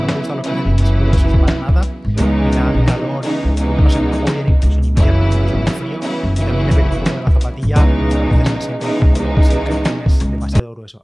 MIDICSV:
0, 0, Header, 1, 4, 480
1, 0, Start_track
1, 0, Key_signature, 4, "minor"
1, 0, Tempo, 697674
1, 1498, Time_signature, 4, 2, 24, 8
1, 7290, End_track
2, 0, Start_track
2, 0, Title_t, "String section"
2, 0, Program_c, 0, 48
2, 0, Note_on_c, 0, 49, 110
2, 0, Note_on_c, 0, 52, 93
2, 0, Note_on_c, 0, 54, 93
2, 0, Note_on_c, 0, 59, 90
2, 0, Note_on_c, 0, 64, 117
2, 249, Note_off_c, 0, 49, 0
2, 252, Note_off_c, 0, 52, 0
2, 254, Note_off_c, 0, 54, 0
2, 256, Note_off_c, 0, 59, 0
2, 259, Note_off_c, 0, 64, 0
2, 292, Note_on_c, 0, 49, 90
2, 298, Note_on_c, 0, 52, 85
2, 302, Note_on_c, 0, 54, 79
2, 306, Note_on_c, 0, 59, 81
2, 311, Note_on_c, 0, 64, 100
2, 520, Note_off_c, 0, 49, 0
2, 523, Note_off_c, 0, 52, 0
2, 525, Note_off_c, 0, 54, 0
2, 527, Note_off_c, 0, 59, 0
2, 529, Note_off_c, 0, 64, 0
2, 532, Note_on_c, 0, 49, 108
2, 537, Note_on_c, 0, 52, 90
2, 541, Note_on_c, 0, 54, 85
2, 546, Note_on_c, 0, 59, 92
2, 550, Note_on_c, 0, 64, 108
2, 1318, Note_off_c, 0, 49, 0
2, 1321, Note_off_c, 0, 52, 0
2, 1323, Note_off_c, 0, 54, 0
2, 1325, Note_off_c, 0, 59, 0
2, 1327, Note_off_c, 0, 64, 0
2, 1490, Note_on_c, 0, 49, 110
2, 1494, Note_on_c, 0, 52, 90
2, 1498, Note_on_c, 0, 56, 94
2, 1503, Note_on_c, 0, 59, 98
2, 1507, Note_on_c, 0, 63, 115
2, 2168, Note_off_c, 0, 49, 0
2, 2170, Note_off_c, 0, 52, 0
2, 2172, Note_off_c, 0, 56, 0
2, 2174, Note_off_c, 0, 59, 0
2, 2176, Note_off_c, 0, 63, 0
2, 2208, Note_on_c, 0, 49, 94
2, 2214, Note_on_c, 0, 52, 88
2, 2218, Note_on_c, 0, 56, 80
2, 2223, Note_on_c, 0, 59, 83
2, 2227, Note_on_c, 0, 63, 102
2, 2438, Note_off_c, 0, 49, 0
2, 2441, Note_off_c, 0, 52, 0
2, 2443, Note_off_c, 0, 56, 0
2, 2445, Note_off_c, 0, 59, 0
2, 2447, Note_off_c, 0, 63, 0
2, 2449, Note_on_c, 0, 49, 96
2, 2455, Note_on_c, 0, 52, 91
2, 2459, Note_on_c, 0, 56, 90
2, 2463, Note_on_c, 0, 59, 92
2, 2468, Note_on_c, 0, 63, 115
2, 3237, Note_off_c, 0, 49, 0
2, 3240, Note_off_c, 0, 52, 0
2, 3242, Note_off_c, 0, 56, 0
2, 3244, Note_off_c, 0, 59, 0
2, 3246, Note_off_c, 0, 63, 0
2, 3415, Note_on_c, 0, 49, 110
2, 3419, Note_on_c, 0, 52, 90
2, 3424, Note_on_c, 0, 54, 93
2, 3429, Note_on_c, 0, 59, 91
2, 3433, Note_on_c, 0, 64, 118
2, 4090, Note_off_c, 0, 49, 0
2, 4092, Note_off_c, 0, 52, 0
2, 4095, Note_off_c, 0, 54, 0
2, 4097, Note_off_c, 0, 59, 0
2, 4099, Note_off_c, 0, 64, 0
2, 4134, Note_on_c, 0, 49, 92
2, 4139, Note_on_c, 0, 52, 83
2, 4143, Note_on_c, 0, 54, 82
2, 4147, Note_on_c, 0, 59, 80
2, 4153, Note_on_c, 0, 64, 96
2, 4361, Note_off_c, 0, 49, 0
2, 4363, Note_off_c, 0, 52, 0
2, 4365, Note_off_c, 0, 54, 0
2, 4367, Note_off_c, 0, 59, 0
2, 4370, Note_off_c, 0, 64, 0
2, 4373, Note_on_c, 0, 49, 112
2, 4378, Note_on_c, 0, 52, 93
2, 4382, Note_on_c, 0, 54, 84
2, 4387, Note_on_c, 0, 59, 92
2, 4392, Note_on_c, 0, 64, 110
2, 5159, Note_off_c, 0, 49, 0
2, 5161, Note_off_c, 0, 52, 0
2, 5164, Note_off_c, 0, 54, 0
2, 5166, Note_off_c, 0, 59, 0
2, 5168, Note_off_c, 0, 64, 0
2, 5330, Note_on_c, 0, 49, 110
2, 5335, Note_on_c, 0, 52, 92
2, 5339, Note_on_c, 0, 56, 96
2, 5344, Note_on_c, 0, 59, 97
2, 5349, Note_on_c, 0, 63, 115
2, 6008, Note_off_c, 0, 49, 0
2, 6010, Note_off_c, 0, 52, 0
2, 6013, Note_off_c, 0, 56, 0
2, 6015, Note_off_c, 0, 59, 0
2, 6017, Note_off_c, 0, 63, 0
2, 6049, Note_on_c, 0, 49, 93
2, 6053, Note_on_c, 0, 52, 91
2, 6058, Note_on_c, 0, 56, 85
2, 6063, Note_on_c, 0, 59, 84
2, 6067, Note_on_c, 0, 63, 102
2, 6279, Note_off_c, 0, 49, 0
2, 6281, Note_off_c, 0, 52, 0
2, 6283, Note_off_c, 0, 56, 0
2, 6285, Note_off_c, 0, 59, 0
2, 6287, Note_off_c, 0, 63, 0
2, 6288, Note_on_c, 0, 49, 97
2, 6293, Note_on_c, 0, 52, 94
2, 6298, Note_on_c, 0, 56, 93
2, 6302, Note_on_c, 0, 59, 94
2, 6307, Note_on_c, 0, 63, 112
2, 7077, Note_off_c, 0, 49, 0
2, 7079, Note_off_c, 0, 52, 0
2, 7081, Note_off_c, 0, 56, 0
2, 7083, Note_off_c, 0, 59, 0
2, 7086, Note_off_c, 0, 63, 0
2, 7253, Note_on_c, 0, 49, 109
2, 7257, Note_on_c, 0, 52, 89
2, 7262, Note_on_c, 0, 54, 96
2, 7267, Note_on_c, 0, 59, 91
2, 7290, Note_off_c, 0, 49, 0
2, 7290, Note_off_c, 0, 52, 0
2, 7290, Note_off_c, 0, 54, 0
2, 7290, Note_off_c, 0, 59, 0
2, 7290, End_track
3, 0, Start_track
3, 0, Title_t, "Upright bass"
3, 0, Program_c, 1, 32
3, 447, Note_on_c, 1, 30, 89
3, 994, Note_off_c, 1, 30, 0
3, 1407, Note_on_c, 1, 32, 86
3, 1493, Note_off_c, 1, 32, 0
3, 1504, Note_on_c, 1, 37, 109
3, 1857, Note_off_c, 1, 37, 0
3, 1886, Note_on_c, 1, 35, 94
3, 1972, Note_off_c, 1, 35, 0
3, 2366, Note_on_c, 1, 37, 86
3, 2913, Note_off_c, 1, 37, 0
3, 3183, Note_on_c, 1, 37, 92
3, 3399, Note_off_c, 1, 37, 0
3, 3422, Note_on_c, 1, 30, 108
3, 3776, Note_off_c, 1, 30, 0
3, 3807, Note_on_c, 1, 32, 81
3, 3893, Note_off_c, 1, 32, 0
3, 4288, Note_on_c, 1, 30, 91
3, 4834, Note_off_c, 1, 30, 0
3, 5247, Note_on_c, 1, 32, 90
3, 5333, Note_off_c, 1, 32, 0
3, 5342, Note_on_c, 1, 37, 109
3, 5696, Note_off_c, 1, 37, 0
3, 5721, Note_on_c, 1, 35, 95
3, 5809, Note_off_c, 1, 35, 0
3, 6208, Note_on_c, 1, 37, 89
3, 6754, Note_off_c, 1, 37, 0
3, 7023, Note_on_c, 1, 37, 93
3, 7239, Note_off_c, 1, 37, 0
3, 7262, Note_on_c, 1, 30, 110
3, 7290, Note_off_c, 1, 30, 0
3, 7290, End_track
4, 0, Start_track
4, 0, Title_t, "Drums"
4, 59, Note_on_c, 9, 38, 105
4, 60, Note_on_c, 9, 42, 80
4, 64, Note_on_c, 9, 40, 87
4, 128, Note_off_c, 9, 38, 0
4, 129, Note_off_c, 9, 42, 0
4, 133, Note_off_c, 9, 40, 0
4, 302, Note_on_c, 9, 42, 75
4, 370, Note_off_c, 9, 42, 0
4, 537, Note_on_c, 9, 42, 92
4, 605, Note_off_c, 9, 42, 0
4, 777, Note_on_c, 9, 36, 101
4, 778, Note_on_c, 9, 42, 78
4, 846, Note_off_c, 9, 36, 0
4, 847, Note_off_c, 9, 42, 0
4, 923, Note_on_c, 9, 36, 98
4, 992, Note_off_c, 9, 36, 0
4, 1015, Note_on_c, 9, 42, 79
4, 1018, Note_on_c, 9, 38, 120
4, 1023, Note_on_c, 9, 40, 92
4, 1084, Note_off_c, 9, 42, 0
4, 1087, Note_off_c, 9, 38, 0
4, 1092, Note_off_c, 9, 40, 0
4, 1161, Note_on_c, 9, 36, 94
4, 1229, Note_off_c, 9, 36, 0
4, 1256, Note_on_c, 9, 42, 72
4, 1325, Note_off_c, 9, 42, 0
4, 1497, Note_on_c, 9, 42, 111
4, 1502, Note_on_c, 9, 82, 71
4, 1566, Note_off_c, 9, 42, 0
4, 1570, Note_off_c, 9, 82, 0
4, 1733, Note_on_c, 9, 82, 48
4, 1738, Note_on_c, 9, 42, 70
4, 1801, Note_off_c, 9, 82, 0
4, 1807, Note_off_c, 9, 42, 0
4, 1979, Note_on_c, 9, 38, 106
4, 1980, Note_on_c, 9, 42, 78
4, 1981, Note_on_c, 9, 82, 68
4, 1984, Note_on_c, 9, 40, 87
4, 2048, Note_off_c, 9, 38, 0
4, 2049, Note_off_c, 9, 42, 0
4, 2049, Note_off_c, 9, 82, 0
4, 2053, Note_off_c, 9, 40, 0
4, 2221, Note_on_c, 9, 82, 58
4, 2222, Note_on_c, 9, 46, 57
4, 2290, Note_off_c, 9, 46, 0
4, 2290, Note_off_c, 9, 82, 0
4, 2454, Note_on_c, 9, 82, 73
4, 2457, Note_on_c, 9, 42, 93
4, 2523, Note_off_c, 9, 82, 0
4, 2526, Note_off_c, 9, 42, 0
4, 2605, Note_on_c, 9, 36, 103
4, 2674, Note_off_c, 9, 36, 0
4, 2696, Note_on_c, 9, 82, 51
4, 2699, Note_on_c, 9, 42, 78
4, 2765, Note_off_c, 9, 82, 0
4, 2767, Note_off_c, 9, 42, 0
4, 2840, Note_on_c, 9, 82, 52
4, 2844, Note_on_c, 9, 38, 38
4, 2909, Note_off_c, 9, 82, 0
4, 2913, Note_off_c, 9, 38, 0
4, 2936, Note_on_c, 9, 42, 80
4, 2936, Note_on_c, 9, 82, 68
4, 2939, Note_on_c, 9, 38, 121
4, 2944, Note_on_c, 9, 40, 96
4, 3005, Note_off_c, 9, 42, 0
4, 3005, Note_off_c, 9, 82, 0
4, 3008, Note_off_c, 9, 38, 0
4, 3013, Note_off_c, 9, 40, 0
4, 3082, Note_on_c, 9, 36, 98
4, 3150, Note_off_c, 9, 36, 0
4, 3178, Note_on_c, 9, 42, 75
4, 3178, Note_on_c, 9, 82, 47
4, 3246, Note_off_c, 9, 42, 0
4, 3247, Note_off_c, 9, 82, 0
4, 3321, Note_on_c, 9, 82, 44
4, 3390, Note_off_c, 9, 82, 0
4, 3419, Note_on_c, 9, 42, 107
4, 3420, Note_on_c, 9, 36, 112
4, 3422, Note_on_c, 9, 82, 69
4, 3488, Note_off_c, 9, 36, 0
4, 3488, Note_off_c, 9, 42, 0
4, 3491, Note_off_c, 9, 82, 0
4, 3653, Note_on_c, 9, 82, 47
4, 3660, Note_on_c, 9, 42, 73
4, 3722, Note_off_c, 9, 82, 0
4, 3729, Note_off_c, 9, 42, 0
4, 3900, Note_on_c, 9, 38, 106
4, 3901, Note_on_c, 9, 42, 80
4, 3901, Note_on_c, 9, 82, 70
4, 3905, Note_on_c, 9, 40, 87
4, 3969, Note_off_c, 9, 38, 0
4, 3970, Note_off_c, 9, 42, 0
4, 3970, Note_off_c, 9, 82, 0
4, 3974, Note_off_c, 9, 40, 0
4, 4142, Note_on_c, 9, 46, 54
4, 4142, Note_on_c, 9, 82, 57
4, 4211, Note_off_c, 9, 46, 0
4, 4211, Note_off_c, 9, 82, 0
4, 4374, Note_on_c, 9, 82, 75
4, 4377, Note_on_c, 9, 42, 98
4, 4443, Note_off_c, 9, 82, 0
4, 4446, Note_off_c, 9, 42, 0
4, 4616, Note_on_c, 9, 82, 51
4, 4617, Note_on_c, 9, 36, 101
4, 4619, Note_on_c, 9, 42, 81
4, 4684, Note_off_c, 9, 82, 0
4, 4686, Note_off_c, 9, 36, 0
4, 4688, Note_off_c, 9, 42, 0
4, 4759, Note_on_c, 9, 82, 52
4, 4828, Note_off_c, 9, 82, 0
4, 4855, Note_on_c, 9, 42, 79
4, 4855, Note_on_c, 9, 82, 68
4, 4858, Note_on_c, 9, 38, 118
4, 4863, Note_on_c, 9, 40, 93
4, 4924, Note_off_c, 9, 42, 0
4, 4924, Note_off_c, 9, 82, 0
4, 4927, Note_off_c, 9, 38, 0
4, 4932, Note_off_c, 9, 40, 0
4, 5001, Note_on_c, 9, 36, 96
4, 5070, Note_off_c, 9, 36, 0
4, 5097, Note_on_c, 9, 82, 48
4, 5098, Note_on_c, 9, 42, 74
4, 5166, Note_off_c, 9, 82, 0
4, 5167, Note_off_c, 9, 42, 0
4, 5241, Note_on_c, 9, 82, 44
4, 5309, Note_off_c, 9, 82, 0
4, 5339, Note_on_c, 9, 42, 112
4, 5340, Note_on_c, 9, 36, 115
4, 5342, Note_on_c, 9, 82, 70
4, 5408, Note_off_c, 9, 42, 0
4, 5409, Note_off_c, 9, 36, 0
4, 5411, Note_off_c, 9, 82, 0
4, 5574, Note_on_c, 9, 82, 49
4, 5580, Note_on_c, 9, 42, 72
4, 5643, Note_off_c, 9, 82, 0
4, 5649, Note_off_c, 9, 42, 0
4, 5718, Note_on_c, 9, 36, 81
4, 5787, Note_off_c, 9, 36, 0
4, 5821, Note_on_c, 9, 38, 103
4, 5821, Note_on_c, 9, 82, 67
4, 5822, Note_on_c, 9, 42, 83
4, 5826, Note_on_c, 9, 40, 86
4, 5889, Note_off_c, 9, 38, 0
4, 5890, Note_off_c, 9, 42, 0
4, 5890, Note_off_c, 9, 82, 0
4, 5895, Note_off_c, 9, 40, 0
4, 6062, Note_on_c, 9, 82, 56
4, 6063, Note_on_c, 9, 46, 54
4, 6131, Note_off_c, 9, 82, 0
4, 6132, Note_off_c, 9, 46, 0
4, 6205, Note_on_c, 9, 36, 84
4, 6274, Note_off_c, 9, 36, 0
4, 6295, Note_on_c, 9, 82, 72
4, 6298, Note_on_c, 9, 42, 97
4, 6364, Note_off_c, 9, 82, 0
4, 6367, Note_off_c, 9, 42, 0
4, 6446, Note_on_c, 9, 36, 104
4, 6514, Note_off_c, 9, 36, 0
4, 6536, Note_on_c, 9, 82, 50
4, 6539, Note_on_c, 9, 42, 78
4, 6605, Note_off_c, 9, 82, 0
4, 6608, Note_off_c, 9, 42, 0
4, 6679, Note_on_c, 9, 82, 54
4, 6685, Note_on_c, 9, 38, 38
4, 6748, Note_off_c, 9, 82, 0
4, 6754, Note_off_c, 9, 38, 0
4, 6776, Note_on_c, 9, 82, 68
4, 6777, Note_on_c, 9, 42, 81
4, 6780, Note_on_c, 9, 38, 116
4, 6786, Note_on_c, 9, 40, 97
4, 6845, Note_off_c, 9, 82, 0
4, 6846, Note_off_c, 9, 42, 0
4, 6849, Note_off_c, 9, 38, 0
4, 6854, Note_off_c, 9, 40, 0
4, 6922, Note_on_c, 9, 36, 96
4, 6991, Note_off_c, 9, 36, 0
4, 7017, Note_on_c, 9, 82, 49
4, 7018, Note_on_c, 9, 42, 72
4, 7086, Note_off_c, 9, 82, 0
4, 7087, Note_off_c, 9, 42, 0
4, 7160, Note_on_c, 9, 82, 44
4, 7229, Note_off_c, 9, 82, 0
4, 7259, Note_on_c, 9, 42, 108
4, 7260, Note_on_c, 9, 36, 118
4, 7261, Note_on_c, 9, 82, 72
4, 7290, Note_off_c, 9, 36, 0
4, 7290, Note_off_c, 9, 42, 0
4, 7290, Note_off_c, 9, 82, 0
4, 7290, End_track
0, 0, End_of_file